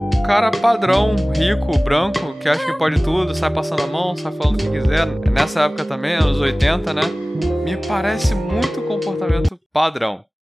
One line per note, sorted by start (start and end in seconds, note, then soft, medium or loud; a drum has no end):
0.00 0.29 G1 loud
0.00 0.91 G3 medium
0.00 0.92 D4 medium
0.00 0.93 F4 medium
0.00 0.94 G#4 medium
0.00 0.95 B4 medium
0.00 0.15 G5 loud
0.12 0.97 F5 loud
0.12 kick medium
0.12 closed hi-hat medium
0.53 cross-stick loud
0.53 closed hi-hat medium
0.85 2.88 C3 medium
0.85 2.90 C4 medium
0.93 1.63 C2 loud
0.93 2.90 D#4 medium
0.93 2.94 A#4 soft
0.93 1.36 D#5 medium
0.93 closed hi-hat medium
1.01 2.96 C5 medium
1.18 closed hi-hat soft
1.35 2.53 D5 medium
1.35 closed hi-hat medium
1.73 kick medium
1.73 closed hi-hat medium
2.01 2.13 C2 medium
2.14 cross-stick loud
2.14 closed hi-hat medium
2.54 closed hi-hat medium
2.87 4.51 D#3 medium
2.87 4.53 D#4 medium
2.96 3.53 D#2 medium
2.96 4.55 F4 medium
2.96 4.57 G4 medium
2.96 kick medium
2.96 closed hi-hat medium
3.04 4.59 D5 medium
3.37 closed hi-hat medium
3.78 cross-stick loud
3.78 closed hi-hat medium
4.18 closed hi-hat medium
4.42 kick medium
4.42 closed hi-hat soft
4.50 6.13 G#3 medium
4.54 6.15 D#4 medium
4.54 6.17 G4 medium
4.59 5.16 G#1 loud
4.59 6.19 A#4 medium
4.59 closed hi-hat medium
4.66 6.21 C5 medium
4.85 kick medium
4.97 closed hi-hat medium
5.26 5.38 G#1 medium
5.26 kick medium
5.38 cross-stick loud
5.38 closed hi-hat medium
5.78 closed hi-hat medium
6.16 7.40 G3 medium
6.16 7.41 D4 medium
6.16 kick loud
6.20 6.77 G1 loud
6.20 7.41 F4 medium
6.20 7.43 G#4 medium
6.20 7.44 B4 medium
6.20 closed hi-hat medium
6.47 cross-stick soft
6.61 kick medium
6.61 closed hi-hat medium
6.87 closed hi-hat soft
7.02 cross-stick loud
7.02 closed hi-hat medium
7.34 9.36 D#3 medium
7.38 9.39 D#4 medium
7.38 7.67 F4 medium
7.38 9.41 F4 medium
7.38 closed hi-hat medium
7.43 8.12 D#2 medium
7.43 9.43 G4 medium
7.50 9.45 C5 medium
7.68 7.82 G3 medium
7.68 7.82 D#4 medium
7.83 8.07 F4 medium
7.83 closed hi-hat medium
8.09 8.23 A#3 medium
8.09 8.22 G4 medium
8.21 8.48 D4 medium
8.21 8.48 A#4 medium
8.21 kick medium
8.21 closed hi-hat medium
8.49 8.62 D#2 medium
8.49 9.41 D#4 medium
8.49 9.41 C5 medium
8.62 cross-stick loud
8.62 closed hi-hat medium
8.67 9.42 A#4 medium
9.02 closed hi-hat medium
9.29 kick medium
9.37 9.49 D#3 medium
9.37 9.49 D#4 medium
9.45 9.49 D#2 loud
9.45 9.49 F4 medium
9.45 kick loud
9.45 closed hi-hat medium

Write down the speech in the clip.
cara padrão, rico, branco, que acha que pode tudo, sai passando a mão, sai falando o que quiser. Nessa época também, anos 80, né? Me parece muito comportamento padrão.